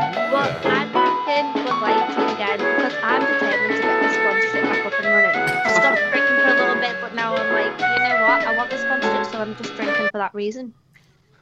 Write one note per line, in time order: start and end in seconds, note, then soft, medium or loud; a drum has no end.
0.00 0.12 G#1 medium
0.00 0.13 F#5 medium
0.00 kick medium
0.00 ride soft
0.13 0.43 F#1 medium
0.13 0.61 E5 medium
0.13 ride medium
0.44 0.74 A#1 loud
0.44 hi-hat pedal medium
0.44 ride medium
0.62 0.74 E3 medium
0.62 0.74 A3 medium
0.62 0.74 D4 medium
0.62 0.75 G#4 medium
0.62 ride soft
0.75 0.92 A1 medium
0.75 ride medium
0.93 1.04 F#3 medium
0.93 1.05 B3 medium
0.93 1.05 E4 medium
0.93 1.05 F#4 medium
0.93 1.23 B5 loud
0.93 kick medium
1.06 1.35 C#2 medium
1.06 hi-hat pedal medium
1.06 ride medium
1.27 1.65 A5 medium
1.36 1.66 D2 medium
1.36 ride medium
1.55 snare soft
1.67 1.97 E2 loud
1.67 hi-hat pedal medium
1.67 ride medium
1.71 1.87 C#6 loud
1.85 1.97 F#3 medium
1.85 1.97 B3 medium
1.85 1.97 E4 medium
1.85 1.97 A4 medium
1.85 1.98 A5 medium
1.85 ride soft
1.98 2.15 F#2 medium
1.98 2.45 F#5 medium
1.98 ride medium
2.08 snare soft
2.16 2.27 F#3 medium
2.16 2.27 B3 medium
2.16 2.27 E4 medium
2.16 2.27 A4 medium
2.16 muted upright bass stroke soft
2.16 snare soft
2.28 2.57 G#2 medium
2.28 hi-hat pedal medium
2.28 ride medium
2.47 2.52 A4 medium
2.47 ride medium
2.58 2.88 E2 medium
2.58 2.75 F#3 medium
2.58 2.75 B3 medium
2.58 2.76 E4 medium
2.58 2.76 G#4 medium
2.58 2.88 C#5 medium
2.58 ride medium
2.78 snare soft
2.90 3.19 D2 medium
2.90 3.19 D5 medium
2.90 hi-hat pedal soft
2.90 ride medium
3.08 3.19 F#3 medium
3.08 3.19 B3 medium
3.08 3.20 E4 medium
3.08 3.20 A4 medium
3.08 ride soft
3.20 3.50 C#2 medium
3.20 3.54 C#5 medium
3.20 ride medium
3.31 snare soft
3.39 snare soft
3.39 ride soft
3.51 3.80 B1 medium
3.51 3.70 B4 medium
3.51 hi-hat pedal medium
3.51 ride medium
3.69 4.91 A4 medium
3.69 snare soft
3.80 3.98 A1 medium
3.80 4.27 F#3 medium
3.80 4.27 B3 medium
3.80 4.27 E4 medium
3.80 4.28 A4 medium
3.80 ride medium
4.00 muted upright bass stroke soft
4.00 snare soft
4.11 4.41 C#2 medium
4.11 hi-hat pedal medium
4.11 ride medium
4.31 ride soft
4.43 4.72 B1 medium
4.43 ride medium
4.54 snare soft
4.61 4.72 F#3 medium
4.61 4.72 B3 medium
4.61 4.73 E4 medium
4.61 4.73 F#4 medium
4.61 snare soft
4.72 5.01 A1 medium
4.72 hi-hat pedal medium
4.72 ride medium
4.91 5.03 C#5 medium
4.91 ride soft
5.02 5.33 C#2 medium
5.02 5.36 E5 loud
5.02 ride medium
5.33 5.63 D2 medium
5.33 5.51 F#3 medium
5.33 5.52 B3 soft
5.33 5.52 E4 soft
5.33 5.52 G#4 medium
5.33 5.66 F#5 medium
5.33 hi-hat pedal medium
5.33 ride medium
5.52 kick medium
5.52 ride soft
5.64 5.94 E2 medium
5.64 5.82 G#3 medium
5.64 5.82 C#4 soft
5.64 5.83 F#4 soft
5.64 5.83 A4 medium
5.64 5.97 E5 loud
5.64 ride medium
5.94 6.05 G#2 medium
5.94 6.14 D5 medium
5.94 hi-hat pedal medium
5.94 ride medium
6.05 6.14 E2 medium
6.12 6.25 C#2 medium
6.12 7.08 C#5 loud
6.12 snare soft
6.12 ride soft
6.26 6.56 A2 medium
6.26 ride medium
6.37 snare soft
6.48 snare soft
6.57 6.86 G2 medium
6.57 6.75 F#3 medium
6.57 6.75 B3 medium
6.57 6.75 E4 medium
6.57 6.75 G#4 medium
6.57 hi-hat pedal medium
6.57 ride medium
6.76 kick soft
6.87 7.17 F#2 medium
6.87 ride medium
7.18 7.48 E2 medium
7.18 hi-hat pedal medium
7.18 ride medium
7.30 7.39 C5 medium
7.36 7.68 C#5 medium
7.36 kick medium
7.36 ride medium
7.48 7.78 D2 medium
7.48 7.66 F#3 medium
7.48 7.66 B3 medium
7.48 7.66 E4 soft
7.48 7.67 G#4 medium
7.79 8.08 B1 medium
7.79 8.12 F#5 medium
7.79 hi-hat pedal medium
7.79 ride medium
8.08 8.39 A1 medium
8.08 8.45 E5 medium
8.08 ride medium
8.28 snare soft
8.40 8.70 G#1 medium
8.40 8.67 D5 medium
8.40 hi-hat pedal soft
8.40 ride medium
8.59 ride soft
8.69 9.01 F#1 medium
8.69 8.76 C5 soft
8.69 ride medium
8.75 9.22 C#5 medium
9.02 9.32 A1 medium
9.02 9.19 G#3 medium
9.02 9.19 C#4 medium
9.02 9.19 F#4 medium
9.02 9.20 A4 medium
9.02 hi-hat pedal medium
9.02 ride medium
9.32 9.63 B1 medium
9.32 ride medium
9.63 9.93 C#2 medium
9.63 hi-hat pedal medium
9.63 ride medium
9.82 snare soft
9.82 ride soft
9.86 10.10 D5 medium
9.94 10.10 D2 medium
9.94 ride medium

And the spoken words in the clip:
What? But Yeah. I'm drinking Bud Light again because I'm determined to get this sponsorship back up and running. I stopped drinking for a little bit, but now I'm like, you know what? I want the sponsorship, so I'm just drinking for that reason.